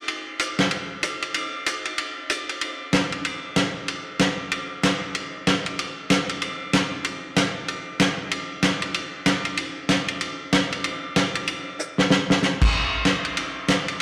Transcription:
0.08 ride
0.39 hi-hat pedal, ride
0.59 snare, ride
0.71 ride
1.03 hi-hat pedal, ride
1.22 ride
1.34 ride
1.66 hi-hat pedal, ride
1.85 ride
1.98 ride
2.30 hi-hat pedal, ride
2.49 ride
2.61 ride
2.93 snare, hi-hat pedal, ride
3.12 ride
3.25 ride
3.56 snare, hi-hat pedal, ride
3.88 ride
4.19 snare, hi-hat pedal, ride
4.51 ride
4.83 snare, hi-hat pedal, ride
5.15 ride
5.47 snare, hi-hat pedal, ride
5.66 ride
5.79 ride
6.10 snare, hi-hat pedal, ride
6.29 ride
6.42 ride
6.73 snare, hi-hat pedal, ride
7.04 ride
7.36 snare, hi-hat pedal, ride
7.68 ride
8.00 snare, hi-hat pedal, ride
8.31 ride
8.62 snare, hi-hat pedal, ride
8.82 ride
8.94 ride
9.26 snare, hi-hat pedal, ride
9.45 ride
9.57 ride
9.89 snare, hi-hat pedal, ride
10.08 ride
10.21 ride
10.53 snare, hi-hat pedal, ride
10.72 ride
10.84 ride
11.16 snare, hi-hat pedal, ride
11.35 ride
11.47 ride
11.79 hi-hat pedal
11.98 snare
12.10 snare
12.30 snare
12.42 snare, hi-hat pedal
12.61 kick, crash
13.05 snare, hi-hat pedal, ride
13.25 ride
13.37 ride
13.68 snare, hi-hat pedal, ride
13.88 ride

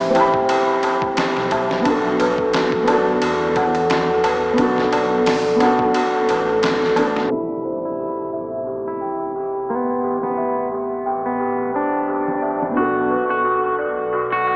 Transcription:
Already playing: A1 C4 E4 G4 C5 E5 G5 B5
0.01 darbuka tek
0.10 C4 E4
0.14 G4 G5, ride, darbuka tek
0.20 B5
0.34 kick, darbuka tek
0.49 G4, ride, darbuka tek
0.68 darbuka tek
0.83 C5, ride, darbuka tek
1.02 kick, darbuka tek
1.17 G4, snare, ride, darbuka tek
1.37 B1, snare, darbuka tek
1.51 E5, kick, ride, darbuka tek
1.71 snare, darbuka tek
1.81 B3 D4
1.85 B1 F#4, kick, ride, darbuka tek
1.90 A4
2.04 darbuka tek
2.19 B4, ride, darbuka tek
2.38 kick, darbuka tek
2.53 F#4, snare, ride, darbuka tek
2.72 kick, darbuka tek
2.83 B3 D4
2.88 F#4 D5, ride, darbuka tek
2.92 A4
3.07 darbuka tek
3.22 E2 F#4, ride, darbuka tek
3.41 darbuka tek
3.56 F#5, kick, ride, darbuka tek
3.74 ride, darbuka tek
3.90 F#4, snare, ride, darbuka tek
4.08 darbuka tek
4.24 B4, ride, darbuka tek
4.42 darbuka tek
4.53 B3 D4
4.58 B1 F#4, kick, ride, darbuka tek
4.63 A4
4.76 snare, darbuka tek
4.93 D5, ride, darbuka tek
5.12 darbuka tek
5.26 F#4, snare, open hi-hat, darbuka tek
5.45 darbuka tek
5.56 B3 D4
5.60 F#4 F#5, ride, darbuka tek
5.65 A4
5.79 kick, darbuka tek
5.94 F#4, ride, darbuka tek
6.14 darbuka tek
6.29 A1 B4, ride, darbuka tek
6.49 darbuka tek
6.62 F#4, snare, ride, darbuka tek
6.82 snare, darbuka tek
6.95 B3 D4 F#4 D5, ride, darbuka tek
7.00 A4
7.16 snare, darbuka tek
7.27 C3 E4
7.31 A1 E4 G4, ride
7.36 B5
7.65 C5, ride
7.85 E4
7.99 G4, ride
8.33 E5, ride
8.67 G4, ride
8.88 E4
9.01 G5, ride
9.20 ride
9.35 G4, ride
9.69 B3 C6, ride
10.03 G4, ride
10.23 B3, snare
10.37 E5, ride
10.72 G4, open hi-hat
11.06 G5, ride
11.26 B3
11.40 G4, ride
11.74 D4 C5, ride
12.08 G4, ride
12.28 snare
12.42 E5, ride
12.62 snare
12.71 B3 D4
12.77 B1 F#4 A4, ride
13.10 B4, ride
13.30 F#4
13.44 F#4, ride
13.78 D5, ride
14.13 F#4, ride
14.32 F#4
14.47 F#5, ride

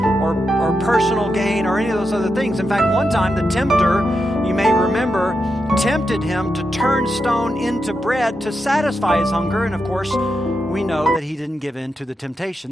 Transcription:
0.03 C2 A4 A5
0.36 C3
0.48 G4 G5
0.66 F3
0.94 G3 A4 A5
1.28 A3
1.60 D4
1.90 A3
2.21 G3
2.51 C3
2.78 G1 E5 E6
3.10 D2
3.41 F3
3.70 A3 D5 D6
4.04 B3
4.35 D4
4.64 B3 A4 A5
5.00 A3
5.35 D2
5.70 C#2 C#5 C#6
6.09 G#2
6.46 F3
6.80 G#3 B4 B5
7.19 C#4
7.58 D#4
7.96 C#4
8.36 G#3
8.74 G#2
9.08 C2 D5 D6
9.45 G2
9.80 G3
10.11 B3 C5 C6
10.45 E4
10.77 G4
11.06 E4 B4 B5

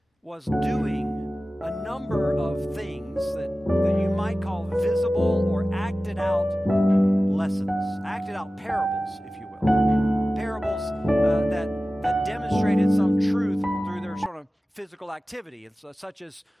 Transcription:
0.47 D2 A3
0.51 C#4 F#4 A4 F#5
1.61 E5
2.09 D2 A3 C#4 F#4
2.14 A4 D5
3.16 C#5
3.66 F2 G3 C4 G4 D5
3.70 A4
4.72 B4
5.16 F2 G3 C4 G4 C5
5.21 A4
6.19 D5
6.65 G2 G3 B3 G4
6.69 B4 E5
7.68 F#5
8.69 G5
9.62 D2 A3 C#4
9.67 E4 A4 F#5
10.62 E5
11.04 D2 A3 C#4 E4 D5
11.09 A4
12.04 F#5
12.50 G2 A3 B3 D4
12.56 A4
13.64 B5
14.23 A5

